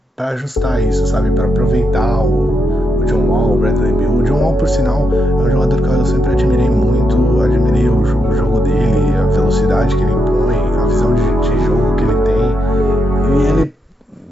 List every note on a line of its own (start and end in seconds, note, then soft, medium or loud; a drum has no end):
0.56 2.46 F#1 medium
0.56 2.46 C#3 medium
0.56 2.46 F#3 medium
0.56 2.46 A3 medium
0.56 2.45 C#4 medium
0.56 2.46 F#4 medium
0.56 2.45 F#4 medium
0.56 1.19 A4 loud
0.56 2.45 A4 medium
0.56 shaker medium
0.68 shaker soft
0.93 shaker medium
1.04 shaker medium
1.16 shaker soft
1.28 2.15 A4 medium
1.40 shaker medium
1.52 shaker medium
1.64 shaker soft
1.89 shaker medium
2.00 shaker medium
2.12 shaker soft
2.24 4.31 F#4 loud
2.36 shaker medium
2.48 4.38 E1 medium
2.48 4.38 D3 medium
2.48 4.38 G#3 medium
2.48 4.38 B3 medium
2.48 4.37 D4 medium
2.48 4.37 E4 medium
2.48 4.38 E4 medium
2.48 4.37 G#4 medium
2.48 shaker medium
2.60 shaker soft
2.84 shaker medium
2.96 shaker medium
3.08 shaker soft
3.33 shaker medium
3.44 shaker medium
3.57 shaker soft
3.81 shaker medium
3.92 shaker medium
4.05 shaker soft
4.29 shaker medium
4.40 6.30 F#1 medium
4.40 6.30 C#3 medium
4.40 6.30 F#3 medium
4.40 8.20 A3 medium
4.40 6.29 C#4 medium
4.40 6.29 F#4 medium
4.40 6.30 F#4 medium
4.40 6.29 A4 medium
4.40 5.03 C#5 loud
4.40 shaker medium
4.53 shaker soft
4.76 shaker medium
4.88 shaker medium
5.01 shaker soft
5.12 5.99 A4 medium
5.25 shaker medium
5.36 shaker medium
5.49 shaker soft
5.72 shaker medium
5.84 shaker medium
5.97 shaker soft
6.08 8.15 F#4 loud
6.20 shaker medium
6.31 8.22 A1 medium
6.31 10.12 C#3 medium
6.31 8.21 B3 medium
6.31 8.22 B3 medium
6.31 8.21 C#4 medium
6.31 8.22 E4 medium
6.31 8.21 A4 medium
6.31 shaker medium
6.45 shaker soft
6.68 shaker medium
6.80 shaker medium
6.93 shaker soft
7.17 shaker medium
7.29 shaker medium
7.41 shaker soft
7.65 shaker medium
7.76 shaker medium
7.88 shaker soft
8.12 shaker medium
8.24 10.14 F#1 medium
8.24 10.14 F#3 medium
8.24 10.14 A3 medium
8.24 10.13 C#4 medium
8.24 10.13 F#4 medium
8.24 10.14 F#4 medium
8.24 8.87 A4 loud
8.24 10.13 A4 medium
8.24 shaker medium
8.36 shaker soft
8.60 shaker medium
8.72 shaker medium
8.85 shaker soft
8.96 9.83 A4 loud
9.09 shaker medium
9.20 shaker medium
9.33 shaker soft
9.56 shaker medium
9.67 shaker medium
9.80 shaker soft
9.92 11.99 F#4 loud
10.05 shaker medium
10.16 12.06 E1 medium
10.16 12.06 D3 medium
10.16 12.06 G#3 medium
10.16 12.06 B3 medium
10.16 12.05 D4 medium
10.16 12.06 E4 medium
10.16 12.05 E4 medium
10.16 12.05 G#4 medium
10.16 shaker medium
10.29 shaker soft
10.52 shaker medium
10.63 shaker medium
10.76 shaker soft
11.00 shaker medium
11.12 shaker medium
11.25 shaker soft
11.48 shaker medium
11.60 shaker medium
11.72 shaker soft
11.96 shaker medium
12.08 13.64 F#1 medium
12.08 13.64 C#3 medium
12.08 13.64 F#3 medium
12.08 13.64 A3 medium
12.08 13.64 C#4 medium
12.08 13.64 F#4 medium
12.08 12.81 A4 loud
12.08 shaker medium
12.21 shaker soft
12.44 shaker medium
12.56 shaker medium
12.68 shaker soft
12.80 13.64 G#4 loud
12.93 shaker medium
13.04 shaker medium
13.16 shaker soft
13.41 shaker medium
13.52 shaker medium